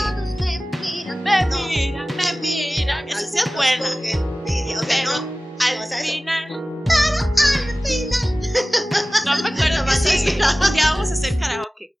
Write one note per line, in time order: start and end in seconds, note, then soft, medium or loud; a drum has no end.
0.00 1.04 G#2 medium
0.00 1.06 F#3 medium
0.00 1.08 B3 medium
0.00 1.43 C#4 loud
0.00 0.37 A#4 medium
0.00 1.43 C#5 medium
0.05 0.33 G#1 medium
0.05 0.57 F#4 medium
0.05 closed hi-hat medium
0.38 kick medium
0.38 closed hi-hat medium
0.60 0.72 G#4 medium
0.73 cross-stick medium
0.73 snare loud
0.73 closed hi-hat medium
1.04 1.36 G#2 medium
1.04 1.37 F#3 medium
1.04 1.37 B3 medium
1.09 1.38 A#4 loud
1.38 1.85 E3 medium
1.38 1.86 D#4 medium
1.38 1.86 F#4 medium
1.38 1.87 G#4 medium
1.38 kick loud
1.38 closed hi-hat medium
1.43 1.88 A#4 loud
1.75 2.06 G#4 medium
1.75 kick loud
1.94 3.08 E3 medium
1.94 3.08 D#4 medium
1.94 3.09 F#4 medium
1.94 3.10 G#4 medium
1.99 3.10 B4 medium
2.09 cross-stick loud
2.09 snare loud
2.09 closed hi-hat medium
2.42 2.62 D#4 medium
2.77 3.30 F#4 medium
2.77 kick medium
2.77 closed hi-hat medium
3.11 closed hi-hat medium
3.33 3.64 G#4 medium
3.45 cross-stick medium
3.45 snare loud
3.45 closed hi-hat medium
3.77 4.09 E3 medium
3.77 4.09 D#4 medium
3.77 4.10 F#4 medium
3.77 4.10 G#4 medium
3.82 4.11 C#5 medium
4.12 4.58 E3 medium
4.12 4.59 D#4 medium
4.12 4.59 F#4 medium
4.12 4.60 G#4 medium
4.12 kick loud
4.12 closed hi-hat medium
4.16 4.61 A#4 medium
4.45 4.77 G#4 medium
4.45 kick loud
4.45 closed hi-hat medium
4.66 5.80 E3 medium
4.66 5.81 D#4 medium
4.66 5.81 F#4 medium
4.66 5.82 G#4 medium
4.71 5.83 A#4 medium
4.81 cross-stick medium
4.81 snare loud
4.81 closed hi-hat medium
5.14 5.34 D#4 medium
5.14 snare soft
6.50 6.81 E3 medium
6.50 6.82 D#4 medium
6.50 6.82 F#4 medium
6.50 6.83 G#4 medium
6.54 6.84 A#4 loud
6.84 7.33 G#1 loud
6.84 7.31 G#2 medium
6.84 7.32 F#3 medium
6.84 7.32 B3 medium
6.84 kick loud
6.84 closed hi-hat medium
6.89 7.33 A#4 loud
7.20 7.52 G#4 medium
7.20 kick loud
7.20 shaker medium
7.39 7.99 F#1 medium
7.39 8.53 G#2 medium
7.39 8.54 F#3 medium
7.39 8.55 B3 medium
7.44 8.55 A#4 medium
7.54 cross-stick loud
7.54 snare loud
7.54 closed hi-hat medium
7.89 8.08 D#4 medium
7.89 shaker medium
8.10 8.21 G#1 medium
8.23 8.51 G#1 loud
8.23 8.75 F#4 medium
8.23 kick loud
8.23 closed hi-hat medium
8.56 closed hi-hat medium
8.56 shaker medium
8.77 9.08 G#4 medium
8.91 cross-stick medium
8.91 snare loud
8.91 closed hi-hat medium
9.23 9.54 G#2 medium
9.23 9.55 F#3 medium
9.23 9.56 B3 medium
9.23 shaker soft
9.28 9.57 C#4 loud
9.56 10.05 G#1 loud
9.56 10.03 G#2 loud
9.56 10.04 F#3 medium
9.56 10.05 B3 medium
9.56 kick loud
9.56 closed hi-hat loud
9.60 10.05 C#5 medium
9.93 10.25 G#4 medium
9.93 kick loud
9.93 shaker medium
10.12 10.71 F#1 medium
10.12 11.26 G#2 medium
10.12 11.26 F#3 medium
10.12 11.27 B3 medium
10.17 11.28 A#4 medium
10.27 cross-stick loud
10.27 snare loud
10.27 closed hi-hat medium
10.61 10.81 D#4 medium
10.61 snare soft
10.61 shaker soft
10.83 10.94 G#1 medium
10.95 11.24 G#1 loud
10.95 11.48 F#4 medium
10.95 closed hi-hat medium
11.29 kick medium
11.29 closed hi-hat medium
11.29 shaker medium
11.51 11.63 G#4 medium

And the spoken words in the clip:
Todos me miran. Me miran, me miran. Eso sí es buena. O sea, no. Al final al final. No me acuerdo qué sigue. Un día vamos a hacer karaoke.